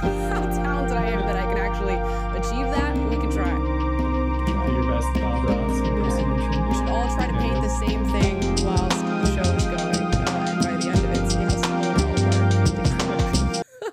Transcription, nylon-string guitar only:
X:1
M:4/4
L:1/8
Q:"Swing 16ths" 1/4=88
K:Fdor
V:1 name="Nylon-string guitar"
[F,B,DG]8 | [E,CDB]8 | [A,CDB]8 | [F,A,EG]3 [F,A,EG]4- [F,A,EG] |
[F,B,DG]3 [F,B,DG]4- [F,B,DG] |]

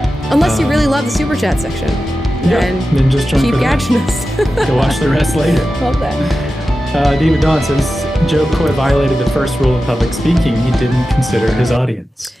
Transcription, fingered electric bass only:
X:1
M:4/4
L:1/8
Q:1/4=163
K:Em
V:1 name="Fingered electric bass" clef=bass
D,, D,, D,, D,, A,,2 D,, F,, | E,,, E,,, E,,, E,,, E,,, E,,, C,, B,,, | B,,, B,,, B,,, B,,, F,,2 B,,, A,,, | A,,, A,,, A,,, A,,, A,,, A,,, A,,, C,, |
D,, D,, D,, A,,, B,,,2 B,,, ^D,, | E,,, E,,, E,,, E,,, E,,, D,, E,, B,,, | B,,,2 B,,, B,,, B,,,2 B,,, A,,, | A,,, A,,, A,,, A,,, A,,, G,, A,, ^C,, |]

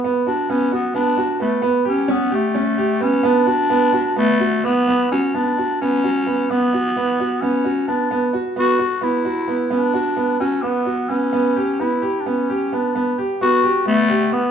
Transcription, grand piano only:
X:1
M:7/8
L:1/8
Q:1/4=131
K:Bm
V:1 name="Grand piano"
B, F B, F B, F B, | B, G C G C G B, | B, F B, F B, F B, | B, F B, F B, F B, |
B, F B, F B, F B, | B, F B, F B, F B, | B, F B, F B, F B, | B, G B, G B, G B, |
B, G B, G B, G B, |]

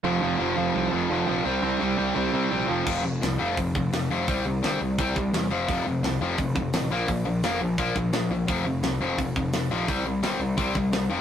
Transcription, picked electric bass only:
X:1
M:4/4
L:1/8
Q:1/4=171
K:F
V:1 name="Picked electric bass" clef=bass
F,,, F,,, F,,, F,,, C,, F,,, F,,, B,,, | C,, C,, C,, C,, C,, C, B,,, F,,, | F,,, F,,, C,, F,,, F,,, F,,, F,,, F,,, | C,, C,, G,,, C,, C,, C,, E,, F,,, |
F,,, F,,, C,, F,,, F,,, F,,, A,,, B,,, | B,,, B,,, F,,, B,,, B,,, B,,, B,,, B,,, | F,,, F,,, C,, F,,, F,,, F,,, F,,, B,,, | C,, C,, G,,, C,, C,, C,, C,, F,,, |]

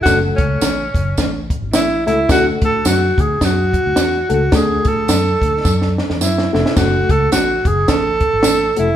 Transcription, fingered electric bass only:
X:1
M:4/4
L:1/16
Q:"Swing" 1/4=107
K:F#m
V:1 name="Fingered electric bass" clef=bass
F,,,2 C,,2 A,,,2 F,,,2 A,,,3 G,,, A,,,2 C,,2 | D,,2 A,,2 F,,2 D,,2 F,,3 D,, E,,2 C,,2 | D,,2 A,,2 F,,2 D,,2 F,,3 E,, F,,2 ^E,,, z | F,,,2 C,,2 A,,,2 F,,,2 A,,,3 G,,, A,,,2 ^E,,,2 |]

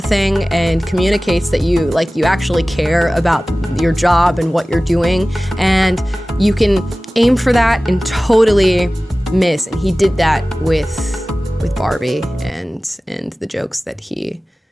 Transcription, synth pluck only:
X:1
M:4/4
L:1/16
Q:1/4=96
K:F#dor
V:1 name="Synth pluck"
[A,CEG]3 [A,CEG] z2 [A,CEG] z [A,CEG] z2 [A,CEG] z2 [A,CEG] z | [B,DEG]3 [B,DEG] z2 [B,DEG] z [B,DEG] z2 [B,DEG] z2 [B,DEG] z | [A,CEG]3 [A,CEG] z2 [A,CEG] z [A,CEG] z2 [A,CEG] z2 [A,CEG] z | [B,DEG]3 [B,DEG] z2 [B,DEG] z [B,DEG] z2 [B,DEG] z2 [B,DEG] z |
[A,CEG]3 [A,CEG] z2 [A,CEG] z [A,CEG] z2 [A,CEG] z2 [A,CEG] z |]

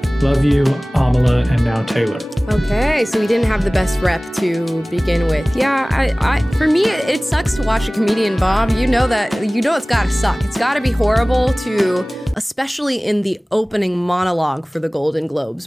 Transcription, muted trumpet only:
X:1
M:4/4
L:1/16
Q:"Swing 16ths" 1/4=97
K:Edor
V:1 name="Muted trumpet"
A4 G3 F3 A2 F2 z2 | B4 c2 B2 A2 F2 z4 | A4 G3 F3 A2 F2 z2 | B4 c2 B2 A2 F2 z4 |
A4 G3 F3 A2 F2 z2 |]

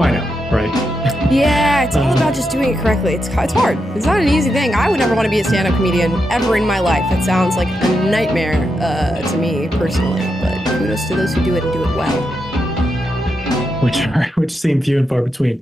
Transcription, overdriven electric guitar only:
X:1
M:4/4
L:1/8
Q:"Swing" 1/4=85
K:E
V:1 name="Overdriven electric guitar" clef=bass
[E,,B,,]2 [E,,C,] [E,,C,] [E,,B,,]2 [E,,C,] [E,,C,] | [B,,F,]2 [B,,G,] [B,,G,] [B,,F,]2 [B,,G,] [B,,G,] | [B,,F,]2 [B,,G,] [B,,G,] [B,,F,]2 [B,,G,] [B,,G,] | [B,,F,]2 [B,,G,] [B,,G,] [B,,F,]2 [B,,G,] [B,,G,] |
[E,,B,,]2 [E,,C,] [E,,C,] [E,,B,,]2 [E,,C,] [E,,C,] |]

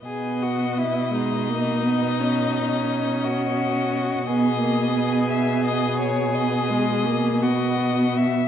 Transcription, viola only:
X:1
M:12/8
L:1/8
Q:3/8=57
K:B
V:1 name="Viola"
B,3 G, A, B, C6 | B, A, B,4 B, G, A, B,2 z |]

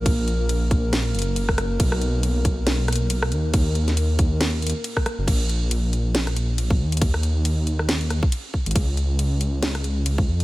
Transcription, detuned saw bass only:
X:1
M:4/4
L:1/16
Q:"Swing 16ths" 1/4=138
K:Abdor
V:1 name="Detuned saw bass" clef=bass
B,,,8- B,,,2 G,,,6 | =B,,,12- B,,,2 ^D,,2- | ^D,,8 D,,3 z4 ^F,,, | B,,,12- B,,,2 E,,2- |
E,,8 E,,3 z4 A,,, | D,,12- D,,2 F,,2 |]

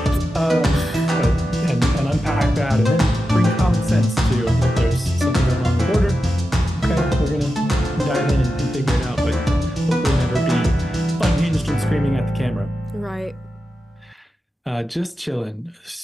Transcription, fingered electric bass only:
X:1
M:4/4
L:1/8
Q:1/4=102
K:Am
V:1 name="Fingered electric bass" clef=bass
E,, E, E,, E, E,, E, E, ^G,,, | A,,, A,, A,,, A,, A,,, A,, A,, E,,, | F,,, F,, F,,, F,, F,,, F,, F,, ^C,, | D,, D, D,, D, D,, D, D, ^D,, |
E,, E, E,, E, E,, E, E, ^G,,, | A,,,8 |]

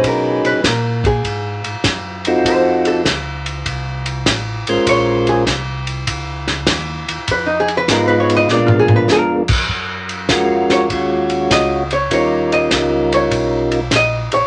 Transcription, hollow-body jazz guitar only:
X:1
M:4/4
L:1/16
Q:"Swing" 1/4=99
K:Bbm
V:1 name="Hollow-body jazz guitar"
B2 =B2 _B2 ^G4 z6 | c2 =A2 z12 | d2 A2 z12 | _c E A c B c d e =d F A c B2 z2 |
[K:Ebm] z6 d6 e2 d2 | d2 e4 d6 e2 d2 |]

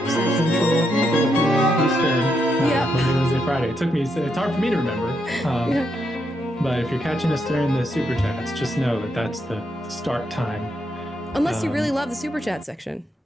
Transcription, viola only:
X:1
M:3/4
L:1/16
Q:1/4=135
K:Fm
V:1 name="Viola"
D F D F D F D F D F D F | G4 F4 =E4 | F8- F2 z2 | z2 A,4 A,4 A,2 |
B,2 B,4 B,4 B,2 | z2 A,4 A,4 A,2 | B,2 B,4 B,4 B,2 | A,12- |
A,12 |]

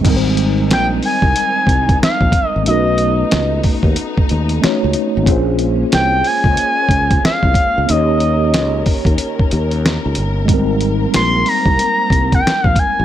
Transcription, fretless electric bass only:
X:1
M:4/4
L:1/16
Q:"Swing 16ths" 1/4=92
K:Ab
V:1 name="Fretless electric bass" clef=bass
A,,,4 B,,,2 z C,, z2 C,,2 z B,,, z A,,, | =B,,,4 ^C,,2 z ^D,, z2 D,,2 z C,, z A,,, | B,,,4 C,,2 z D,, z2 D,,2 z C,, z D,, | E,,4 D,,2 z E,, z2 E,,3 D,, G,,,2 |
A,,,4 B,,,2 z C,, z2 C,,2 z B,,, z B,,, |]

